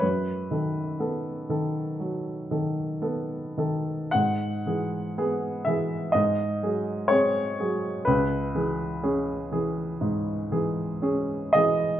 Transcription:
X:1
M:4/4
L:1/8
Q:1/4=61
K:Bmix
V:1 name="Grand piano"
B8 | f3 e d2 c2 | B6- B d |]
V:2 name="Grand piano"
F,, [D,A] [B,A] [D,A] F, [D,A] [B,A] [D,A] | G,, [E,G] [B,G] [E,G] G,, [F,G] [^B,G] [F,G] | C,, [E,G] [CG] [E,G] G,, [E,G] [CG] [E,G] |]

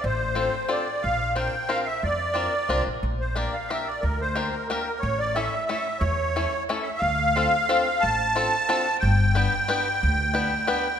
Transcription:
X:1
M:3/4
L:1/8
Q:"Swing" 1/4=180
K:Dm
V:1 name="Accordion"
c4 d2 | f2 g2 f e | d4- d z | z c d f e d |
B c2 B B2 | ^c d e2 e2 | ^c4 z e | f6 |
a6 | g6- | g6 |]
V:2 name="Five-string banjo"
z2 [CDFA] z [CDFA] z | z2 [CDFB] z [CDFB] z | z2 [CDFB] z [CDFB] z | z2 [B,DGB] z [B,DGB] z |
z2 [B,DGB] z [B,DGB] z | z2 [A,^CEA] z [A,CEA] z | z2 [A,^CEA] z [A,CEA] z | z2 [CDFA] z [CDFA] z |
z2 [CDFA] z [CDFA] z | z2 [=B,DG=B] z [B,DGB] z | z2 [=B,DG=B] z [B,DGB] z |]
V:3 name="Upright bass" clef=bass
A,,,4 z2 | B,,,4 z2 | F,,4 C,, B,,, | B,,,4 z2 |
D,,4 z2 | A,,,4 z2 | E,,4 z2 | D,,4 z2 |
A,,,4 z2 | G,,,4 z2 | D,,4 z2 |]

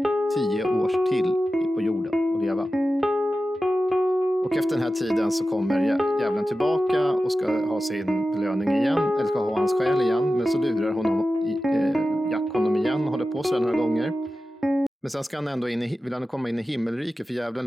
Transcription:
X:1
M:5/4
L:1/8
Q:1/4=101
K:F#dor
V:1 name="Tine electric piano"
G2 F F2 E2 E2 C | G2 F F2 E2 E2 C | G2 F F2 D2 D2 C | G2 F F2 E2 E2 C |
D2 F D2 F D2 z C |]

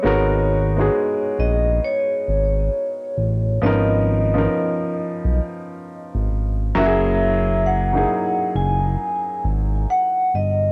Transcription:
X:1
M:4/4
L:1/16
Q:"Swing 16ths" 1/4=67
K:G#m
V:1 name="Vibraphone"
c6 d2 c8 | d8 z6 e2- | e2 f4 g4 z2 f2 d2 |]
V:2 name="Upright piano"
[G,B,DFA]2 z [G,B,DFG]4- [G,B,DFG] z8 | [^E,B,CDA]2 z [E,B,CDA]4- [E,B,CDA] z6 [F,A,C=EFG]2- | [F,A,CEFG]2 z [F,A,DEG]4- [F,A,DEG] z8 |]
V:3 name="Analog synth bass" clef=bass
G,,,4 z2 A,,,2 z2 G,,,2 z2 =A,,,2 | G,,,4 z3 B,,, z3 G,,, G,,,2 F,,,2- | F,,,4 z2 F,,,2 z2 G,,,2 z2 =G,,,2 |]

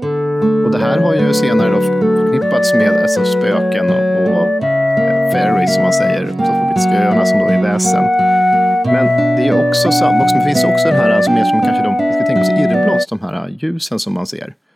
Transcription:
X:1
M:12/8
L:1/8
Q:3/8=56
K:D
V:1 name="Flute"
A2 c B2 A d2 B c2 d | e2 f e2 g f e z f3 | e2 d f2 e d g f e2 d |]
V:2 name="Nylon-string guitar"
D, A, F, A, F, A, F, A, F, A, F, A, | C, ^A, F, A, F, A, F, A, F, A, F, A, | B,, D B, D F, B, F, D B, D F, B, |]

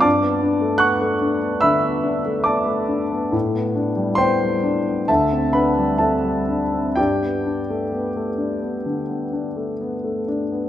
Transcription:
X:1
M:4/4
L:1/16
Q:1/4=67
K:G
V:1 name="Grand piano"
[dad']4 [f^c'f']4 [ebe']4 [dad']4 | z4 [cgc']4 [Aea]2 [Bfb]2 [Aea]4 | [Gdg]12- [Gdg]2 z2 |]
V:2 name="Grand piano"
G,, B, D A, B, A, D B, D, B, D A, B, A, D B, | A,, B, D G, B, G, D B, D,, C D G, C G, D C | G,, B, D A, B, A, D B, D, B, D A, B, A, D B, |]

